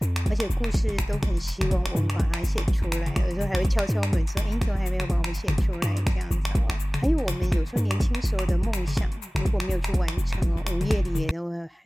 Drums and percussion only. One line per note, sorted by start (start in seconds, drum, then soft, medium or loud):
0.02 cabasa medium
0.16 finger snap medium
0.16 closed hi-hat soft
0.16 cabasa soft
0.26 kick loud
0.26 closed hi-hat medium
0.26 cabasa soft
0.40 finger snap loud
0.40 closed hi-hat soft
0.40 cabasa soft
0.51 cabasa medium
0.64 finger snap medium
0.64 cabasa soft
0.74 kick loud
0.74 closed hi-hat medium
0.74 cabasa soft
0.89 closed hi-hat soft
0.89 cabasa soft
0.98 finger snap medium
0.98 kick medium
0.98 cabasa medium
1.13 closed hi-hat soft
1.13 mid tom medium
1.13 cabasa soft
1.23 finger snap medium
1.23 kick loud
1.23 closed hi-hat medium
1.23 cabasa soft
1.37 closed hi-hat soft
1.37 cabasa soft
1.48 cabasa medium
1.61 finger snap medium
1.61 closed hi-hat soft
1.61 mid tom medium
1.61 cabasa soft
1.71 kick loud
1.71 closed hi-hat medium
1.71 cabasa soft
1.86 finger snap loud
1.86 closed hi-hat soft
1.86 cabasa soft
1.96 mid tom medium
1.96 cabasa medium
2.10 finger snap medium
2.10 closed hi-hat soft
2.10 cabasa soft
2.19 kick loud
2.19 closed hi-hat medium
2.19 cabasa medium
2.34 finger snap medium
2.34 closed hi-hat soft
2.34 cabasa soft
2.44 cabasa medium
2.58 finger snap medium
2.58 cabasa soft
2.68 kick loud
2.68 closed hi-hat medium
2.68 cabasa medium
2.83 cabasa soft
2.92 finger snap medium
2.92 cabasa medium
3.06 closed hi-hat soft
3.06 mid tom medium
3.06 cabasa soft
3.16 finger snap medium
3.16 kick loud
3.16 closed hi-hat medium
3.16 cabasa medium
3.31 closed hi-hat soft
3.31 cabasa soft
3.40 mid tom medium
3.40 cabasa medium
3.55 finger snap medium
3.55 cabasa soft
3.65 kick loud
3.65 closed hi-hat medium
3.65 cabasa medium
3.79 finger snap loud
3.79 cabasa soft
3.90 cabasa medium
4.03 finger snap medium
4.03 closed hi-hat soft
4.03 cabasa soft
4.13 kick loud
4.13 closed hi-hat medium
4.13 cabasa medium
4.27 closed hi-hat soft
4.27 cabasa soft
4.37 finger snap medium
4.37 cabasa loud
4.52 cabasa soft
4.61 finger snap medium
4.61 kick loud
4.61 closed hi-hat medium
4.61 cabasa soft
4.76 cabasa soft
4.86 cabasa medium
5.00 finger snap loud
5.00 closed hi-hat soft
5.00 mid tom medium
5.00 cabasa soft
5.10 kick loud
5.10 closed hi-hat medium
5.10 cabasa medium
5.24 finger snap medium
5.24 closed hi-hat soft
5.24 cabasa soft
5.35 cabasa medium
5.48 finger snap medium
5.48 mid tom medium
5.48 cabasa soft
5.58 kick loud
5.58 closed hi-hat medium
5.58 cabasa medium
5.73 cabasa soft
5.82 finger snap medium
5.82 cabasa medium
5.97 closed hi-hat soft
5.97 cabasa soft
6.07 finger snap medium
6.07 kick loud
6.07 closed hi-hat medium
6.07 cabasa medium
6.21 closed hi-hat soft
6.21 cabasa soft
6.31 cabasa medium
6.45 finger snap medium
6.45 cabasa soft
6.55 kick loud
6.55 closed hi-hat medium
6.55 cabasa medium
6.70 finger snap medium
6.70 cabasa soft
6.80 cabasa loud
6.94 finger snap medium
6.94 closed hi-hat soft
6.94 mid tom medium
6.94 cabasa soft
7.03 kick loud
7.03 closed hi-hat medium
7.03 cabasa medium
7.18 closed hi-hat soft
7.18 cabasa soft
7.28 finger snap medium
7.28 mid tom medium
7.28 cabasa medium
7.43 cabasa soft
7.52 finger snap medium
7.52 kick loud
7.52 closed hi-hat medium
7.52 cabasa medium
7.67 cabasa soft
7.77 cabasa loud
7.91 finger snap loud
7.91 closed hi-hat soft
7.91 cabasa soft
8.00 kick loud
8.00 closed hi-hat medium
8.00 cabasa medium
8.15 finger snap medium
8.15 closed hi-hat soft
8.15 cabasa soft
8.25 cabasa medium
8.39 finger snap medium
8.39 closed hi-hat soft
8.39 cabasa soft
8.49 kick loud
8.49 closed hi-hat medium
8.49 cabasa medium
8.63 closed hi-hat soft
8.63 cabasa soft
8.73 finger snap medium
8.73 cabasa medium
8.88 closed hi-hat soft
8.88 mid tom medium
8.88 cabasa soft
8.97 finger snap medium
8.97 kick loud
8.97 closed hi-hat medium
8.97 cabasa medium
9.12 closed hi-hat soft
9.12 cabasa soft
9.22 cabasa medium
9.36 finger snap medium
9.36 mid tom medium
9.36 cabasa soft
9.45 kick loud
9.45 closed hi-hat medium
9.45 cabasa medium
9.60 finger snap medium
9.60 cabasa soft
9.71 cabasa loud
9.84 finger snap medium
9.84 closed hi-hat soft
9.84 cabasa soft
9.94 kick loud
9.94 closed hi-hat medium
9.94 cabasa medium
10.08 finger snap medium
10.08 closed hi-hat soft
10.08 cabasa soft
10.19 cabasa medium
10.33 finger snap medium
10.33 cabasa soft
10.42 kick loud
10.42 closed hi-hat medium
10.42 cabasa soft
10.57 cabasa soft
10.67 finger snap medium
10.67 cabasa medium
10.81 closed hi-hat soft
10.81 mid tom medium
10.81 cabasa soft
10.91 finger snap medium
10.91 kick loud
10.91 closed hi-hat medium
10.91 cabasa medium
11.05 closed hi-hat soft
11.05 cabasa soft
11.15 mid tom medium
11.15 cabasa medium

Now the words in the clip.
而且故事都很希望我们把它写出来，有时候还会敲敲门说：“哎，你怎么还没有把我们写出来？”这样子哦。还有我们有时候年轻时候的梦想，如果没有去完成哦，午夜里也都会